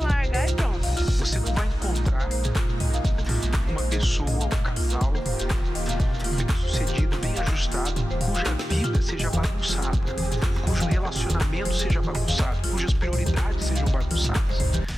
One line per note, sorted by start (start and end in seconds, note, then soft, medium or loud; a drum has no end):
0.00 0.18 C2 medium
0.00 1.04 C3 medium
0.00 1.04 G3 medium
0.00 4.97 D#4 medium
0.09 kick loud
0.09 closed hi-hat soft
0.09 mid tom loud
0.09 shekere medium
0.23 0.55 C2 medium
0.23 0.33 C5 medium
0.23 shekere soft
0.34 0.47 C5 loud
0.34 mid tom medium
0.34 open hi-hat medium
0.48 0.54 F4 medium
0.48 closed hi-hat medium
0.48 shekere medium
0.58 0.85 G1 medium
0.58 0.66 F4 medium
0.58 kick loud
0.58 cross-stick loud
0.58 clap medium
0.58 closed hi-hat soft
0.58 shekere medium
0.73 shekere soft
0.83 1.03 C2 medium
0.83 0.96 F5 loud
0.83 open hi-hat medium
0.97 1.06 F4 loud
0.97 closed hi-hat medium
0.97 shekere medium
1.07 1.41 A#1 loud
1.07 4.97 G#3 medium
1.07 8.91 A#3 medium
1.07 1.20 F4 medium
1.07 kick loud
1.07 closed hi-hat soft
1.07 shekere medium
1.21 cross-stick medium
1.21 shekere soft
1.32 1.40 D#5 medium
1.32 mid tom medium
1.32 open hi-hat medium
1.46 1.77 A#1 loud
1.46 1.56 F5 medium
1.46 closed hi-hat medium
1.46 shekere medium
1.57 1.69 D#5 loud
1.57 kick loud
1.57 cross-stick loud
1.57 clap loud
1.57 closed hi-hat soft
1.57 shekere medium
1.70 shekere soft
1.81 2.15 A#1 loud
1.81 1.94 F4 medium
1.81 open hi-hat medium
1.95 closed hi-hat medium
1.95 shekere medium
2.06 kick loud
2.06 closed hi-hat soft
2.06 shekere medium
2.20 2.51 A#1 medium
2.20 2.30 C5 medium
2.20 shekere soft
2.31 2.43 C5 medium
2.31 open hi-hat medium
2.44 2.55 G#4 medium
2.44 closed hi-hat medium
2.44 mid tom medium
2.44 shekere medium
2.55 2.81 A#2 medium
2.55 2.68 F4 medium
2.55 kick loud
2.55 cross-stick loud
2.55 clap loud
2.55 closed hi-hat soft
2.55 shekere medium
2.69 shekere soft
2.80 3.00 A#1 loud
2.80 2.87 D#5 medium
2.80 mid tom medium
2.80 open hi-hat medium
2.94 3.04 F5 medium
2.94 closed hi-hat medium
2.94 shekere medium
3.05 3.38 A#1 loud
3.05 3.17 D#5 loud
3.05 kick loud
3.05 closed hi-hat soft
3.05 shekere medium
3.18 cross-stick medium
3.18 shekere soft
3.29 3.41 F4 medium
3.29 mid tom medium
3.29 open hi-hat medium
3.42 3.74 A#1 loud
3.42 closed hi-hat medium
3.42 shekere medium
3.53 kick loud
3.53 cross-stick loud
3.53 clap loud
3.53 closed hi-hat soft
3.53 shekere medium
3.67 3.77 C5 medium
3.67 shekere soft
3.78 4.12 A#1 medium
3.78 3.91 C5 medium
3.78 open hi-hat medium
3.91 4.02 G#4 medium
3.91 closed hi-hat medium
3.91 shekere medium
4.02 4.15 F4 medium
4.02 kick loud
4.02 closed hi-hat soft
4.02 mid tom loud
4.02 shekere medium
4.17 4.48 A#1 medium
4.17 shekere soft
4.27 4.35 D#5 medium
4.27 mid tom medium
4.27 open hi-hat medium
4.41 4.51 F5 medium
4.41 closed hi-hat medium
4.41 shekere medium
4.52 4.78 A#2 medium
4.52 4.64 D#5 loud
4.52 kick loud
4.52 cross-stick loud
4.52 clap loud
4.52 closed hi-hat soft
4.52 shekere medium
4.66 shekere soft
4.76 4.96 A#1 loud
4.76 4.89 F4 medium
4.76 open hi-hat medium
4.90 closed hi-hat medium
4.90 shekere medium
5.01 5.35 D#1 loud
5.01 8.91 D#3 medium
5.01 8.91 F4 medium
5.01 12.84 G4 medium
5.01 kick loud
5.01 closed hi-hat soft
5.01 shekere medium
5.15 5.25 C5 medium
5.15 cross-stick medium
5.15 shekere soft
5.26 5.38 C5 medium
5.26 mid tom medium
5.26 open hi-hat medium
5.39 5.71 D#1 loud
5.39 5.50 G4 medium
5.39 closed hi-hat medium
5.39 shekere medium
5.50 5.63 F4 medium
5.50 kick loud
5.50 cross-stick loud
5.50 clap loud
5.50 closed hi-hat soft
5.50 shekere medium
5.65 shekere soft
5.75 6.08 D#1 loud
5.75 5.83 D#5 medium
5.75 open hi-hat medium
5.89 5.99 F5 medium
5.89 closed hi-hat medium
5.89 shekere medium
6.00 6.12 D#5 loud
6.00 kick loud
6.00 closed hi-hat soft
6.00 shekere medium
6.13 6.45 D#1 medium
6.13 shekere soft
6.24 6.37 F4 medium
6.24 open hi-hat medium
6.38 closed hi-hat medium
6.38 mid tom medium
6.38 shekere medium
6.49 6.75 D#2 medium
6.49 kick loud
6.49 cross-stick loud
6.49 clap loud
6.49 closed hi-hat soft
6.49 shekere medium
6.63 6.72 C5 medium
6.63 shekere soft
6.73 6.93 D#1 loud
6.73 6.86 C5 medium
6.73 mid tom medium
6.73 open hi-hat medium
6.87 6.98 G4 medium
6.87 closed hi-hat medium
6.87 shekere medium
6.98 7.32 D#1 loud
6.98 7.11 F4 medium
6.98 kick loud
6.98 closed hi-hat soft
6.98 shekere medium
7.12 cross-stick medium
7.12 clap soft
7.12 shekere soft
7.23 7.30 D#5 medium
7.23 mid tom medium
7.23 open hi-hat medium
7.36 7.68 D#1 loud
7.36 7.47 F5 medium
7.36 closed hi-hat medium
7.36 shekere medium
7.47 7.60 D#5 medium
7.47 kick loud
7.47 cross-stick loud
7.47 clap loud
7.47 closed hi-hat soft
7.47 shekere medium
7.61 shekere soft
7.72 8.05 D#1 medium
7.72 7.84 F4 medium
7.72 open hi-hat medium
7.85 closed hi-hat medium
7.85 shekere medium
7.96 closed hi-hat soft
7.96 mid tom medium
7.96 shekere medium
8.10 8.42 D#1 medium
8.10 8.20 C5 medium
8.10 shekere soft
8.21 8.33 F5 medium
8.21 mid tom medium
8.21 open hi-hat medium
8.35 8.45 F5 medium
8.35 closed hi-hat medium
8.35 shekere medium
8.45 8.56 A#1 loud
8.45 8.58 D#4 loud
8.45 cross-stick loud
8.45 snare medium
8.45 clap loud
8.45 closed hi-hat soft
8.45 shekere medium
8.59 snare medium
8.59 shekere soft
8.70 8.81 D#2 medium
8.70 8.78 G4 loud
8.70 open hi-hat loud
8.70 mid tom medium
8.84 8.94 F4 loud
8.84 closed hi-hat medium
8.84 mid tom medium
8.84 shekere medium
8.95 9.28 F1 loud
8.95 12.84 F3 medium
8.95 12.84 C4 medium
8.95 9.07 F4 medium
8.95 12.84 G#4 medium
8.95 kick loud
8.95 closed hi-hat soft
8.95 djembe tone medium
8.95 shekere medium
9.09 cross-stick medium
9.09 shekere soft
9.19 9.27 D#5 medium
9.19 mid tom medium
9.19 open hi-hat loud
9.19 high conga medium
9.33 9.65 F1 loud
9.33 9.44 F5 medium
9.33 closed hi-hat medium
9.33 low conga loud
9.33 djembe bass loud
9.33 shekere medium
9.44 9.56 D#5 loud
9.44 kick loud
9.44 cross-stick loud
9.44 clap loud
9.44 closed hi-hat soft
9.44 shekere medium
9.59 shekere soft
9.69 10.02 F1 medium
9.69 9.81 F4 medium
9.69 open hi-hat medium
9.69 high conga medium
9.82 closed hi-hat medium
9.82 high conga medium
9.82 shekere medium
9.93 kick loud
9.93 closed hi-hat soft
9.93 low conga loud
9.93 shekere medium
10.07 10.38 F1 medium
10.07 10.17 C5 medium
10.07 djembe slap medium
10.07 shekere soft
10.17 10.30 C5 medium
10.17 open hi-hat loud
10.17 djembe tone medium
10.17 high conga medium
10.17 low conga medium
10.32 10.42 G#4 medium
10.32 closed hi-hat medium
10.32 mid tom medium
10.32 shekere medium
10.42 10.68 F2 medium
10.42 10.55 F4 medium
10.42 kick loud
10.42 cross-stick loud
10.42 clap loud
10.42 closed hi-hat soft
10.42 shekere medium
10.56 djembe slap loud
10.56 high conga medium
10.56 shekere soft
10.67 10.87 F1 loud
10.67 10.74 D#5 medium
10.67 mid tom medium
10.67 open hi-hat loud
10.67 djembe bass medium
10.80 10.91 F5 medium
10.80 closed hi-hat medium
10.80 low conga loud
10.80 shekere medium
10.91 11.25 F1 loud
10.91 11.04 D#5 loud
10.91 kick loud
10.91 closed hi-hat soft
10.91 djembe tone medium
10.91 shekere medium
11.05 cross-stick medium
11.05 shekere soft
11.16 11.29 F4 medium
11.16 mid tom medium
11.16 open hi-hat loud
11.30 11.61 F1 loud
11.30 closed hi-hat medium
11.30 djembe bass medium
11.30 low conga loud
11.30 shekere medium
11.41 kick loud
11.41 cross-stick loud
11.41 clap loud
11.41 closed hi-hat soft
11.41 shekere medium
11.55 11.64 C5 medium
11.55 shekere soft
11.65 11.99 F1 medium
11.65 11.78 C5 medium
11.65 open hi-hat loud
11.65 high conga loud
11.79 11.89 G#4 medium
11.79 closed hi-hat medium
11.79 shekere medium
11.90 12.02 F4 medium
11.90 kick loud
11.90 closed hi-hat soft
11.90 mid tom loud
11.90 shekere medium
12.03 12.35 F1 medium
12.03 low conga loud
12.03 shekere soft
12.15 12.22 D#5 medium
12.15 mid tom medium
12.15 open hi-hat medium
12.15 djembe slap loud
12.28 12.39 F5 medium
12.28 closed hi-hat medium
12.28 djembe tone medium
12.28 low conga medium
12.28 shekere medium
12.39 12.65 F2 medium
12.39 12.51 D#5 loud
12.39 kick loud
12.39 cross-stick loud
12.39 clap loud
12.39 closed hi-hat soft
12.39 djembe bass loud
12.39 shekere medium
12.52 djembe slap loud
12.52 shekere soft
12.63 12.83 F1 loud
12.63 12.76 F4 medium
12.63 open hi-hat loud
12.63 high conga medium
12.63 djembe tone medium
12.78 closed hi-hat medium
12.78 shekere medium
12.88 13.22 C2 loud
12.88 14.85 C3 medium
12.88 14.85 G3 medium
12.88 14.85 D#4 medium
12.88 kick loud
12.88 closed hi-hat soft
12.88 djembe tone medium
12.88 shekere medium
13.02 13.12 C5 medium
13.02 cross-stick medium
13.02 shekere soft
13.13 13.25 C5 medium
13.13 mid tom medium
13.13 open hi-hat medium
13.13 high conga medium
13.26 13.58 C2 loud
13.26 13.37 G4 medium
13.26 closed hi-hat medium
13.26 djembe bass loud
13.26 low conga loud
13.26 shekere medium
13.37 13.50 F4 medium
13.37 kick loud
13.37 cross-stick loud
13.37 clap loud
13.37 closed hi-hat soft
13.37 shekere medium
13.52 shekere soft
13.61 13.95 C2 medium
13.61 13.69 D#5 medium
13.61 open hi-hat medium
13.61 high conga loud
13.75 13.86 F5 medium
13.75 closed hi-hat medium
13.75 high conga medium
13.75 shekere medium
13.86 13.99 D#5 loud
13.86 kick loud
13.86 closed hi-hat soft
13.86 low conga medium
13.86 shekere medium
14.00 14.32 C2 medium
14.00 djembe slap medium
14.00 shekere soft
14.11 14.24 F4 medium
14.11 open hi-hat medium
14.11 djembe tone medium
14.11 high conga medium
14.11 low conga loud
14.24 closed hi-hat medium
14.24 mid tom medium
14.24 shekere medium
14.35 14.62 G1 medium
14.35 kick loud
14.35 cross-stick loud
14.35 clap medium
14.35 closed hi-hat soft
14.35 shekere medium
14.49 14.59 C5 medium
14.49 djembe slap loud
14.49 high conga medium
14.49 shekere soft
14.60 14.80 C2 loud
14.60 14.73 C5 medium
14.60 mid tom medium
14.60 open hi-hat loud
14.60 djembe bass medium
14.73 14.84 G4 medium
14.73 closed hi-hat medium
14.73 low conga loud
14.73 shekere medium